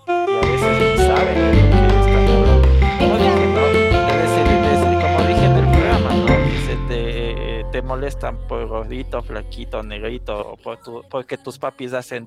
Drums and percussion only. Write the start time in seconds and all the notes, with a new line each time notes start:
0.43 high bongo, high conga, long guiro, claves
0.62 high bongo, high conga
0.80 high bongo, high conga, short guiro
0.98 high conga, short guiro
1.16 high bongo, high conga, long guiro, claves
1.35 high bongo, high conga
1.53 high bongo, low bongo, high conga, short guiro, claves
1.71 high bongo, high conga, short guiro
1.90 high bongo, high conga, long guiro
2.08 high bongo, high conga, claves
2.27 high bongo, high conga, short guiro
2.45 high conga, short guiro
2.63 high bongo, high conga, long guiro
2.82 high bongo, high conga, claves
3.00 high bongo, low bongo, high conga, short guiro
3.18 high bongo, high conga, short guiro
3.36 high bongo, high conga, long guiro, claves
3.55 high bongo, high conga
3.73 high bongo, high conga, short guiro
3.91 high conga, short guiro
4.09 high bongo, high conga, long guiro, claves
4.28 high bongo, high conga
4.45 high bongo, low bongo, high conga, short guiro, claves
4.63 high bongo, high conga, short guiro
4.82 high bongo, high conga, long guiro
5.01 high conga, claves
5.18 high bongo, high conga, short guiro
5.37 low bongo, high conga, short guiro
5.55 high conga, long guiro
5.73 low bongo, high conga, claves
5.92 low bongo, high conga, short guiro
6.10 low bongo, high conga, short guiro
6.27 low bongo, low conga, long guiro, claves